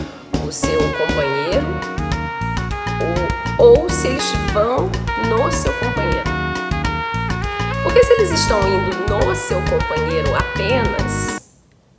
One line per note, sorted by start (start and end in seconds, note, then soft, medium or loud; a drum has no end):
0.33 0.46 D#2 medium
0.33 0.44 C#4 medium
0.33 0.44 D#4 medium
0.33 0.44 F#4 loud
0.33 kick medium
0.33 snare medium
0.62 0.75 D#2 medium
0.62 0.73 C#4 loud
0.62 0.73 D#4 medium
0.62 0.73 F#4 loud
0.62 0.95 C#5 loud
0.62 kick loud
0.62 snare loud
0.78 0.90 D#2 medium
0.78 0.88 C#4 medium
0.78 0.88 D#4 medium
0.78 0.88 F#4 medium
0.78 kick medium
0.78 snare medium
0.94 1.25 B4 loud
1.09 1.19 D#2 medium
1.09 1.18 C#4 loud
1.09 1.18 D#4 medium
1.09 1.18 F#4 medium
1.09 kick medium
1.09 snare medium
1.24 1.48 A#4 loud
1.47 1.55 G#4 medium
1.52 1.80 D#2 medium
1.52 2.24 F#3 medium
1.52 2.24 C#4 medium
1.52 2.24 D#4 medium
1.52 2.01 F#4 medium
1.52 2.24 A#4 medium
1.52 2.24 F5 medium
1.52 kick medium
1.52 cross-stick medium
1.52 ride medium
1.82 muted fretless electric bass stroke soft
1.82 cross-stick medium
1.82 ride medium
1.98 2.25 D#2 medium
1.98 2.14 G#4 medium
1.98 kick medium
1.98 ride medium
2.12 2.59 A#4 medium
2.12 kick loud
2.12 cross-stick medium
2.12 ride medium
2.41 2.68 A#1 medium
2.41 ride medium
2.57 2.70 F#4 medium
2.57 kick medium
2.57 cross-stick medium
2.57 ride medium
2.71 3.18 G#4 medium
2.71 kick medium
2.71 ride medium
2.86 3.14 A#1 medium
2.86 cross-stick medium
3.00 ride medium
3.16 3.29 D#2 medium
3.16 3.59 A#4 medium
3.16 kick medium
3.16 cross-stick medium
3.16 ride medium
3.30 kick medium
3.30 ride medium
3.45 3.58 A#1 medium
3.45 cross-stick medium
3.58 3.74 C#2 medium
3.58 3.77 F#3 medium
3.58 3.77 C#4 medium
3.58 3.77 D#4 medium
3.58 3.78 F4 medium
3.58 3.78 G#4 medium
3.58 ride medium
3.75 kick medium
3.75 ride medium
3.87 4.16 D#2 medium
3.87 4.60 F#3 medium
3.87 4.60 C#4 medium
3.87 4.60 D#4 medium
3.87 4.60 F4 medium
3.87 4.16 F#4 medium
3.87 4.61 A#4 medium
3.87 kick medium
3.87 cross-stick medium
3.87 ride medium
4.19 4.74 G#4 loud
4.19 muted fretless electric bass stroke soft
4.19 cross-stick medium
4.19 ride medium
4.35 4.62 D#2 medium
4.35 kick medium
4.35 ride medium
4.48 kick loud
4.48 cross-stick medium
4.48 ride medium
4.78 5.05 A#1 medium
4.78 ride medium
4.94 kick medium
4.94 cross-stick medium
4.94 ride medium
5.08 5.39 A#4 medium
5.08 kick medium
5.08 ride soft
5.23 5.50 A#1 medium
5.23 cross-stick medium
5.37 5.60 C#5 medium
5.37 ride medium
5.53 5.65 D#2 medium
5.53 kick medium
5.53 cross-stick medium
5.53 ride medium
5.60 5.68 C#5 medium
5.66 5.97 B4 medium
5.66 muted fretless electric bass stroke soft
5.66 kick loud
5.66 ride medium
5.82 5.95 A#1 medium
5.82 cross-stick medium
5.95 6.11 C#2 medium
5.95 6.14 F#3 medium
5.95 6.14 C#4 medium
5.95 6.14 D#4 medium
5.95 6.15 F4 medium
5.95 6.24 A#4 medium
5.95 6.15 A#4 medium
5.95 ride medium
6.12 kick medium
6.12 ride medium
6.25 6.53 D#2 medium
6.25 6.97 F#3 medium
6.25 6.97 C#4 medium
6.25 6.97 D#4 medium
6.25 6.67 F#4 medium
6.25 6.98 G#4 medium
6.25 6.98 F5 medium
6.25 kick medium
6.25 cross-stick medium
6.25 ride medium
6.55 muted fretless electric bass stroke soft
6.55 cross-stick medium
6.55 ride medium
6.71 6.99 D#2 medium
6.71 6.83 G#4 medium
6.71 kick medium
6.71 ride medium
6.84 7.31 A#4 medium
6.84 kick loud
6.84 cross-stick medium
6.84 ride medium
7.14 7.42 A#1 medium
7.14 ride medium
7.29 7.44 F#4 medium
7.29 kick medium
7.29 cross-stick medium
7.29 ride medium
7.42 7.74 G#4 medium
7.42 kick medium
7.42 ride medium
7.59 7.87 A#1 medium
7.59 cross-stick medium
7.72 8.33 C#5 loud
7.72 ride medium
7.89 8.02 D#2 medium
7.89 kick medium
7.89 cross-stick medium
7.89 ride medium
8.03 muted fretless electric bass stroke soft
8.03 kick medium
8.03 ride medium
8.18 8.31 D#2 medium
8.18 cross-stick medium
8.31 8.47 G#1 medium
8.31 9.27 G#3 medium
8.31 9.27 B3 medium
8.31 9.28 D#4 medium
8.31 9.28 F#4 medium
8.31 8.93 A#4 loud
8.31 9.28 A#4 medium
8.31 ride medium
8.49 kick medium
8.49 ride medium
8.62 8.90 G#1 medium
8.62 kick medium
8.62 cross-stick medium
8.62 ride medium
8.91 9.22 F#4 medium
8.91 cross-stick medium
8.91 ride medium
9.08 9.35 G#1 medium
9.08 kick medium
9.08 ride medium
9.20 9.52 B4 medium
9.20 kick loud
9.20 cross-stick medium
9.20 ride medium
9.50 9.78 D#2 medium
9.50 9.79 G#4 medium
9.50 ride medium
9.66 kick medium
9.66 cross-stick medium
9.66 ride medium
9.79 10.11 A#4 medium
9.79 kick medium
9.79 ride medium
9.96 10.24 D#2 medium
9.96 cross-stick medium
10.10 10.41 C#5 medium
10.10 ride medium
10.26 10.39 G#1 medium
10.26 kick medium
10.26 cross-stick medium
10.26 ride medium
10.39 10.71 B4 medium
10.39 kick loud
10.39 ride medium
10.55 10.68 D#2 medium
10.55 cross-stick medium
10.68 10.84 F#1 medium
10.68 10.88 G#3 medium
10.68 10.88 B3 medium
10.68 10.88 D#4 medium
10.68 10.88 F#4 medium
10.68 11.01 A#4 medium
10.68 10.88 A#4 medium
10.68 ride medium
10.85 kick medium
10.85 ride medium
10.98 11.26 G#1 medium
10.98 11.38 G#3 medium
10.98 11.38 B3 medium
10.98 11.38 D#4 medium
10.98 11.38 F#4 medium
10.98 11.38 A#4 medium
10.98 kick medium
10.98 cross-stick medium
10.98 ride medium
11.28 muted fretless electric bass stroke soft
11.28 cross-stick medium
11.28 ride medium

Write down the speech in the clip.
o seu companheiro, ou, ou se eles vão no seu companheiro. Porque se eles estão indo no seu companheiro apenas,